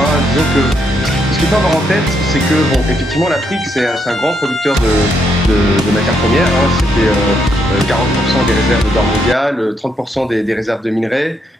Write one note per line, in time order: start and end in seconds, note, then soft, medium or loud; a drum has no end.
0.00 0.73 F3 medium
0.00 0.36 F3 medium
0.00 0.37 A3 medium
0.00 0.71 C4 medium
0.04 0.32 F1 medium
0.04 0.35 F2 medium
0.04 0.36 C3 medium
0.04 0.38 C4 medium
0.04 0.37 F4 medium
0.04 0.38 G5 loud
0.04 closed hi-hat medium
0.37 0.74 F1 medium
0.37 0.69 F2 medium
0.37 0.69 C3 medium
0.37 0.70 F3 medium
0.37 0.70 A3 medium
0.37 0.71 C4 medium
0.37 0.71 F4 medium
0.37 0.72 F5 medium
0.37 closed hi-hat medium
0.71 0.98 C2 medium
0.71 1.04 C3 medium
0.71 1.05 D#3 medium
0.71 1.05 G3 medium
0.71 1.05 C4 medium
0.71 1.06 G4 medium
0.71 1.04 G5 loud
0.71 kick loud
0.71 closed hi-hat medium
1.05 1.32 C2 medium
1.05 1.38 C3 medium
1.05 1.38 D#3 medium
1.05 1.39 G3 medium
1.05 1.39 C4 medium
1.05 1.40 G4 medium
1.05 1.71 G5 loud
1.05 closed hi-hat medium
1.39 1.66 C2 medium
1.39 1.72 C3 medium
1.39 1.73 D#3 medium
1.39 1.73 G3 medium
1.39 1.74 C4 loud
1.39 1.74 G4 medium
1.39 closed hi-hat medium
1.73 1.99 G2 medium
1.73 2.05 C3 medium
1.73 2.06 D#3 medium
1.73 2.06 G3 medium
1.73 2.07 C4 medium
1.73 2.07 G4 medium
1.73 snare loud
1.73 closed hi-hat medium
2.06 2.33 C2 medium
2.06 2.39 C3 medium
2.06 2.40 D#3 medium
2.06 2.40 G3 medium
2.06 2.41 C4 loud
2.06 2.42 G4 medium
2.06 2.40 C6 loud
2.06 closed hi-hat medium
2.40 2.67 F2 medium
2.40 2.73 C3 medium
2.40 2.73 D#3 medium
2.40 2.73 G3 medium
2.40 2.73 C4 medium
2.40 2.74 G4 loud
2.40 2.75 A#5 medium
2.40 closed hi-hat medium
2.74 3.09 G5 medium
2.74 kick loud
2.74 crash loud
3.11 3.43 A#5 medium
3.44 3.76 G5 medium
3.79 4.10 F#5 medium
4.10 4.43 F5 medium
4.45 4.77 F5 loud
4.75 5.06 F1 loud
4.75 5.75 F2 loud
4.75 5.76 C3 loud
4.75 6.09 F3 medium
4.75 6.10 A3 medium
4.75 kick loud
4.75 crash loud
4.79 6.12 C4 medium
4.79 6.11 F4 medium
5.11 5.39 F1 medium
5.11 ride medium
5.45 5.73 F1 medium
5.45 kick medium
5.45 ride medium
5.77 6.06 F1 medium
5.77 6.78 F2 medium
5.77 6.77 C3 medium
5.77 6.77 F3 medium
5.77 6.11 A3 medium
5.77 6.10 A4 medium
5.77 snare loud
5.77 ride loud
6.10 6.40 F1 medium
6.10 6.76 F3 medium
6.10 6.77 A3 medium
6.10 6.80 C4 medium
6.10 6.78 F4 medium
6.10 6.44 F4 medium
6.10 ride medium
6.15 6.44 F5 medium
6.45 6.74 F1 medium
6.45 6.77 F4 medium
6.45 6.77 F5 medium
6.45 ride medium
6.78 7.08 C2 loud
6.78 8.11 C3 medium
6.78 8.12 D#3 loud
6.78 8.12 G3 loud
6.78 8.14 C4 loud
6.78 7.42 D#4 medium
6.78 8.13 G4 medium
6.78 7.48 D#5 medium
6.78 kick loud
6.78 ride loud
7.11 7.40 C2 medium
7.11 ride medium
7.46 7.75 C2 loud
7.46 7.78 C4 medium
7.46 7.81 C5 medium
7.46 kick medium
7.46 ride medium
7.79 8.08 C2 loud
7.79 8.80 C3 medium
7.79 8.79 G3 medium
7.79 9.33 C4 medium
7.79 8.12 D#4 medium
7.79 8.11 D#5 loud
7.79 snare loud
7.79 ride loud
8.12 8.42 C2 medium
8.12 8.78 C3 medium
8.12 8.79 D#3 medium
8.12 8.79 G3 medium
8.12 8.82 C4 medium
8.12 8.39 D#4 medium
8.12 8.80 G4 loud
8.12 8.40 D#5 medium
8.12 ride medium
8.41 8.48 C5 medium
8.47 8.76 C2 medium
8.47 8.80 D4 medium
8.47 8.83 D5 medium
8.47 ride medium
8.80 9.09 F1 loud
8.80 9.33 F2 loud
8.80 9.33 C3 loud
8.80 9.33 F3 medium
8.80 9.33 A3 medium
8.80 9.33 C4 loud
8.80 9.33 F4 loud
8.80 kick loud
8.80 ride loud
8.84 9.33 C4 medium
8.84 9.33 C5 medium
9.14 9.33 F1 medium
9.14 ride medium